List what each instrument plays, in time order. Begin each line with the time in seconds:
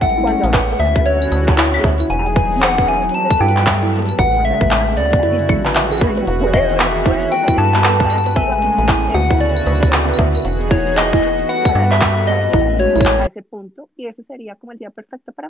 Already playing: synth texture B3 B4
0.01 fm bass A1, analog synth pad G#3 A3 C#4, synth pluck E5, soft synth lead F#5, kick, closed hi-hat
0.09 closed hi-hat
0.18 synth pluck E4
0.27 closed hi-hat
0.44 fm bass A1, closed hi-hat
0.53 synth pluck B4, kick, clap, closed hi-hat
0.70 closed hi-hat
0.80 fm bass D2, analog synth pad D3 C#4 E4 F#4, soft synth lead E5, closed hi-hat
0.96 synth pluck B4, kick, closed hi-hat
1.06 soft synth lead C#5, synth pluck E5, closed hi-hat
1.22 closed hi-hat, claves
1.32 fm bass D2, closed hi-hat, claves
1.48 kick, clap, closed hi-hat
1.58 synth pluck E4, clap, closed hi-hat, claves
1.74 closed hi-hat, claves
1.84 fm bass D2, synth pluck E5, kick, closed hi-hat
2.00 synth pluck E4, closed hi-hat, claves
2.10 fm bass E1, analog synth pad E3 F#3 D#4 G#4, soft synth lead G#5, closed hi-hat
2.26 closed hi-hat
2.36 synth pluck B4, kick, closed hi-hat
2.52 closed hi-hat
2.54 closed hi-hat
2.56 closed hi-hat
2.58 closed hi-hat
2.60 clap, closed hi-hat
2.62 soft synth lead F#5, closed hi-hat
2.78 synth pluck B4, kick
2.88 synth pluck E5, soft synth lead G#5, closed hi-hat
3.09 closed hi-hat
3.14 analog synth pad G3 A4 B4, soft synth lead A5, closed hi-hat
3.31 kick, closed hi-hat, claves
3.37 fm bass G2, synth pluck E4, closed hi-hat
3.41 soft synth lead G5, closed hi-hat
3.46 closed hi-hat
3.49 closed hi-hat
3.57 clap, closed hi-hat
3.59 closed hi-hat
3.62 closed hi-hat
3.64 kick, clap, closed hi-hat
3.67 synth pluck E5, closed hi-hat
3.71 closed hi-hat
3.75 closed hi-hat
3.79 closed hi-hat
3.83 synth pluck E4, closed hi-hat
3.93 closed hi-hat
3.96 closed hi-hat
3.99 closed hi-hat
4.02 closed hi-hat
4.06 closed hi-hat
4.09 closed hi-hat, claves
4.19 fm bass A1, analog synth pad C#3 G#3 A3, synth pluck B4, soft synth lead F#5, kick, closed hi-hat
4.35 closed hi-hat
4.45 soft synth lead E5, closed hi-hat
4.61 fm bass A1, synth pluck B4, kick
4.71 synth pluck E5, clap, closed hi-hat
4.87 closed hi-hat
4.97 fm bass D2, analog synth pad D3 E4 F#4, soft synth lead D5, closed hi-hat
5.13 kick, closed hi-hat
5.23 fm bass F#2, synth pluck E4, closed hi-hat
5.39 closed hi-hat
5.49 fm bass A1, synth pluck E3, kick, closed hi-hat, claves
5.65 synth pluck B4, clap, closed hi-hat
5.68 closed hi-hat
5.70 closed hi-hat
5.73 clap, closed hi-hat
5.75 synth pluck E5, closed hi-hat, claves
5.79 closed hi-hat
5.83 closed hi-hat
5.87 closed hi-hat
5.91 synth pluck G#4, closed hi-hat, claves
5.98 synth pluck B4, kick, closed hi-hat, claves
6.17 synth pluck B4, closed hi-hat
6.27 fm bass E1, analog synth pad D#3 E3 G#4, closed hi-hat
6.44 synth pluck B4, closed hi-hat
6.53 soft synth lead D#5, synth pluck E5, kick, closed hi-hat
6.70 closed hi-hat
6.80 soft synth lead E5, clap, closed hi-hat
7.06 synth pluck E4, kick, closed hi-hat
7.22 closed hi-hat
7.32 analog synth pad G3 A4 B4, synth pluck F#4, soft synth lead G5, closed hi-hat
7.48 synth pluck E4, kick, closed hi-hat, claves
7.58 fm bass G2, soft synth lead A5, closed hi-hat
7.74 clap, closed hi-hat
7.84 synth pluck B4, clap, closed hi-hat
8.00 kick, closed hi-hat
8.10 closed hi-hat, claves
8.18 claves
8.26 synth pluck B4, closed hi-hat, claves
8.31 claves
8.36 fm bass A1, analog synth pad C#3 G#3 A3, synth pluck E5, soft synth lead G#5, kick, closed hi-hat
8.52 closed hi-hat
8.62 closed hi-hat
8.78 fm bass A1, closed hi-hat
8.88 synth pluck E4, kick, clap, closed hi-hat
9.05 closed hi-hat
9.14 fm bass D2, analog synth pad D3 E4 F#4, synth pluck F#4, soft synth lead F#5
9.31 synth pluck E4, kick, closed hi-hat
9.37 closed hi-hat
9.40 soft synth lead D5, closed hi-hat
9.46 closed hi-hat
9.49 closed hi-hat
9.57 closed hi-hat, claves
9.67 fm bass D2, synth pluck B4, closed hi-hat, claves
9.75 claves
9.83 kick, closed hi-hat, claves
9.93 clap, closed hi-hat, claves
10.09 synth pluck B4, closed hi-hat
10.14 claves
10.19 fm bass D2, synth pluck E5, kick, closed hi-hat
10.35 closed hi-hat, claves
10.37 claves
10.40 claves
10.45 fm bass E1, analog synth pad E3 D#4 F#4 G#4, closed hi-hat, claves
10.49 claves
10.53 claves
10.57 closed hi-hat, claves
10.71 synth pluck E4, soft synth lead C#5, kick, closed hi-hat
10.87 closed hi-hat
10.97 synth pluck F#4, soft synth lead D#5, clap, closed hi-hat
11.13 synth pluck E4, kick
11.23 closed hi-hat
11.39 closed hi-hat
11.49 analog synth pad G3 A4 B4, synth pluck B4, soft synth lead F#5, closed hi-hat
11.65 kick, closed hi-hat, claves
11.75 fm bass G2, closed hi-hat
11.91 synth pluck B4, soft synth lead E5, clap
11.96 closed hi-hat
12.01 synth pluck E5, kick, clap, closed hi-hat
12.17 closed hi-hat
12.27 soft synth lead D#5, closed hi-hat
12.43 closed hi-hat
12.50 kick, closed hi-hat
12.53 fm bass A1, analog synth pad G#3 A3 C#4, synth pluck E4, closed hi-hat
12.59 closed hi-hat
12.79 synth pluck F#4, soft synth lead C#5, closed hi-hat
12.96 fm bass A1, synth pluck E4, closed hi-hat, claves
12.98 claves
13.01 kick, claves
13.03 clap, closed hi-hat, claves
13.10 closed hi-hat
13.14 closed hi-hat
13.18 closed hi-hat
13.22 closed hi-hat